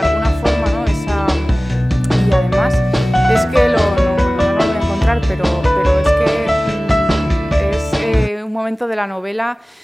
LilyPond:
<<
  \new Staff \with { instrumentName = "Upright piano" } { \time 4/4 \key d \major \tempo 4 = 144 e''4 d''4 r2 | r4. cis''8 d''4. fis''16 fis''16 | e''8 d''4 cis''8 b'8 d''8 e''8. r16 | r4. b'8 cis''8 d''4 e''8~ |
e''8 e''4. d''4. r8 | }
  \new Staff \with { instrumentName = "Clean electric guitar" } { \time 4/4 \key d \major <d e' a'>8 d'8 e'8 d'8 e'8 g'16 a'16 e'8 b,8 | b,8 d'8 fis'8 d'8 fis'4 fis'8 cis''8 | e,8 b8 fis'8 b8 fis'8 e'8 e'16 fis'16 e'8 | d8 d'8 e'8 d'8 d'16 e'16 a'8 e'8 a'8 |
d8 d'8 e'8 d'8 e'8 a'8 e'8 b,8 | }
  \new Staff \with { instrumentName = "Upright bass" } { \clef bass \time 4/4 \key d \major d,8 d,8 d,8 d,8 d,8 d,8 d,8 b,,8~ | b,,8 b,,8 b,,8 b,,8 b,,8 b,,8 b,,8 b,,8 | e,8 e,8 e,8 e,8 e,8 e,8 e,8 e,8 | d,8 d,8 d,8 d,8 d,8 d,8 d,8 d,8 |
d,8 d,8 d,8 d,8 d,8 d,8 d,8 b,,8 | }
  \new DrumStaff \with { instrumentName = "Drums" } \drummode { \time 4/4 hh8 <hh bd>8 <hh sn>8 <hh bd>8 <hh bd>8 hh8 <hh sn>8 <hho bd>8 | hh8 <hh bd>8 <hh sn>8 <hh bd>8 <hh bd>8 <hh bd>8 <hh sn>8 hho8 | hh8 <hh bd>8 <hh sn>8 <hh bd>8 <hh bd>8 hh8 <hh sn>8 hho8 | <hh bd>8 <hh bd>8 <hh sn>8 <hh bd>8 <hh bd>8 <hh bd>8 <hh sn>8 hho8 |
hh8 <hh bd>8 <hh sn>8 <hh bd>8 <hh bd>8 hh8 <hh sn>8 <hho bd>8 | }
>>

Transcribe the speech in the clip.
alguna forma, ¿no? Esa, y además es que lo, no, bueno, ahora no lo voy a encontrar, pero, pero es que mm, es eh, un momento de la novela